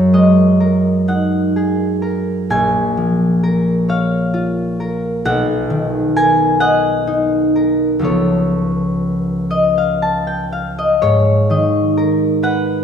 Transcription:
Already playing: F#2 G#3 G#4 A#4 C#5 D#5
0.13 G#3 D#5
0.60 A#4
1.08 D#4 F#5
1.56 G#4
2.02 A#4
2.50 A#1 G#5
2.97 F3
3.43 A#4
3.89 C#5 F5
4.34 F4
4.80 A#4
5.25 B1 F#5
5.70 D#3
6.16 A#4 G#5
6.60 D#5 F#5
7.07 D#4
7.56 A#4
7.99 C#2 F3 B3 A4
8.04 C#5
9.51 D#5
9.78 F5
10.02 A5
10.27 G5
10.52 F5
10.78 D#5
11.02 G#2 C#5
11.50 D#3 D#5
11.97 A#4
12.43 B4 F#5

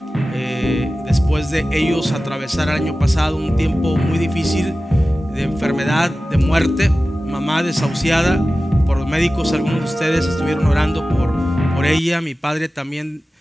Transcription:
Already playing: G#3 C4 D#4 G4 F5 G5 D#6
0.15 snare, closed hi-hat
0.39 closed hi-hat
0.62 C2 G#3 C4 D#4 G4, closed hi-hat
0.86 closed hi-hat
1.10 C#2 C#5 A#5, kick, closed hi-hat
1.34 closed hi-hat
1.58 C#2, closed hi-hat
1.81 G#3 A#3 D#4 F4, closed hi-hat
2.05 snare, closed hi-hat
2.29 closed hi-hat
2.53 F2 G#3 F5 G5, closed hi-hat
2.75 G#3 C4 D#4 G4, closed hi-hat
3.01 kick, closed hi-hat
3.25 closed hi-hat
3.48 A#2, kick, closed hi-hat
3.72 F2, closed hi-hat
3.96 snare, closed hi-hat
4.20 closed hi-hat
4.42 F2 G#3 C4 D#4 G4, closed hi-hat
4.67 closed hi-hat
4.91 D#2 C#5 A#5 D#6, kick, closed hi-hat
5.15 closed hi-hat
5.39 D#2, closed hi-hat
5.62 A#3 C#4 F4 G#4, closed hi-hat
5.86 snare, closed hi-hat
6.10 closed hi-hat
6.34 F2 F5 G5, kick, closed hi-hat
6.56 G#3 C4 D#4 G4, closed hi-hat
6.82 kick, closed hi-hat
7.05 closed hi-hat
7.29 closed hi-hat
7.53 closed hi-hat
7.77 snare, closed hi-hat
8.01 C2, closed hi-hat
8.24 F1 G#3 C4 D#4 G4, closed hi-hat
8.48 closed hi-hat
8.72 C#2 C#5 A#5, kick, closed hi-hat
8.96 closed hi-hat
9.20 C#2, closed hi-hat
9.43 G#3 A#3 D#4 F4, closed hi-hat
9.67 A#4, snare, closed hi-hat
9.91 closed hi-hat
10.15 F2 G#3 G5, closed hi-hat
10.37 G#3 C4 D#4 G5, closed hi-hat
10.63 G#4, kick, closed hi-hat
10.86 closed hi-hat
11.10 A#2 F4, kick, closed hi-hat
11.34 F2, closed hi-hat
11.58 snare, closed hi-hat
11.82 closed hi-hat

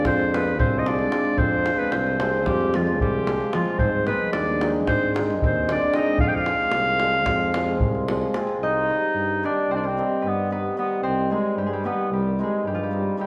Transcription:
Already playing: F3 G#3 B3 D4
0.05 F2 C4 C5, davul high, davul low
0.20 davul high
0.34 F3 G#3 B3 C4 F4 B4, davul high
0.48 davul high
0.59 C2 C4 C5, davul low
0.78 D#4 D#5
0.86 F3 G#3 C4 D4 F4 D5, davul high
0.99 davul high
1.12 F3 G#3 C4 F4, davul high
1.25 davul high
1.37 F2 C4 C5, davul low
1.66 F3 G#3 C4 F4, davul high
1.78 B3 B4
1.92 C2 C4 C5, davul high
2.07 davul high
2.20 F3 G#3 C4 F4 C5, davul high
2.46 F2 G3 G4, davul high, davul low
2.61 davul high
2.74 F3 G#3 C4 F4, davul high
2.87 davul high
3.00 C2 G3 G4, davul low
3.27 F3 G#3 C4 F4, davul high
3.41 davul high
3.53 F3 G#3 C4 F4, davul high
3.66 davul high
3.79 G#2 C4 C5, davul low
4.07 D#3 G#3 B3 C4 D#4 B4, davul high
4.32 D#2 D4 D5, davul high
4.48 davul high
4.61 D#3 G#3 C4 D#4, davul high
4.87 G#2 C4 C5, davul high, davul low
5.03 davul high
5.14 D#3 G#3 C4 D#4, davul high
5.30 davul high
5.41 D#2 C4, davul low
5.46 C5
5.68 D#3 G#3 C4 D4 D#4 D5, davul high
5.82 davul high
5.94 D#3 G#3 C4 D#4 D#5, davul high
5.98 D#4
6.06 davul high
6.18 F2 F5, davul low
6.23 F4
6.28 G4 G5
6.33 F5, davul high
6.37 F4
6.46 F3 G#3 C4 F4, davul high
6.72 C2, davul high
6.85 davul high
7.00 F3 G#3 C4 F4, davul high
7.13 davul high
7.26 F2, davul high, davul low
7.54 F3 G#3 C4 F4, davul high
7.80 C2, davul low
7.95 davul high
8.08 F3 G#3 C4 F4, davul high
8.21 davul high
8.34 F3 G#3 C4 F4, davul high
8.47 davul high
8.60 C2 D#5
8.64 D#4
8.89 D#3 G3 C4 D#4
9.15 G2
9.43 D#3 G3 C4 D4 D#4 D5
9.69 C2 C4 C5
9.75 D4 D5
9.83 C4 C5
9.97 D#3 G3 C4 D#4
10.22 G2 B4
10.27 B3
10.50 D#3 G3 B3 C4 D#4 B4
10.77 D#3 G3 B3 C4 D#4 B4
11.02 C2 C4 C5
11.30 D#3 G3 G#3 C4 D#4 G#4
11.57 G2 G3 G4
11.63 G#3 G#4
11.71 G3 G4
11.84 D#3 G3 B3 C4 D#4 B4
12.11 C2 G3 G4
12.39 D#3 G3 G#3 C4 D#4
12.43 G#4
12.66 G2 G3 G4
12.72 F3 F4
12.80 G3 G4
12.91 D#3 G3 C4 D#4
13.17 D#3 G3 C4 D#4 G4

